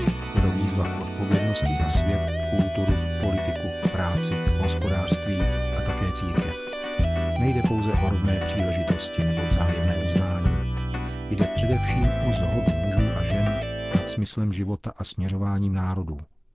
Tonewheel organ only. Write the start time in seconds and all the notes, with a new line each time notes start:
Already playing: A3 B3 D#4 F#4
1.92 B3 D4 F#4 G4
6.97 B3 D4 E4 G4
12.01 A3 C4 E4 G4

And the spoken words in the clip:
Je to výzva k odpovědnosti za svět, kulturu, politiku, práci, hospodářství a také církev. Nejde pouze o rovné příležitosti nebo vzájemné uznání. Jde především o zhodu mužů a žen nad smyslem života a směřováním národů.